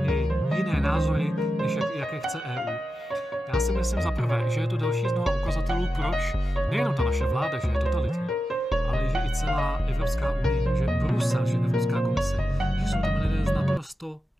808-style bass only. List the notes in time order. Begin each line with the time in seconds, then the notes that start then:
0.08 C#2
0.40 C#3
0.73 C#2
1.16 F3
3.54 A#1
3.97 F2
4.08 A#1
4.18 A#2
5.26 F#1
5.48 F1
6.34 F#1
6.67 C#3
6.99 C#2
7.31 C#3
7.64 C#2
8.07 F3
8.72 D#1
8.93 D#1
9.47 F#1
9.79 D#1
10.12 A#1
10.28 D#1
10.44 A#1
10.87 F2
10.98 A#1
11.09 A#2
12.17 F#1
12.38 F1
13.25 F#1
13.57 C#3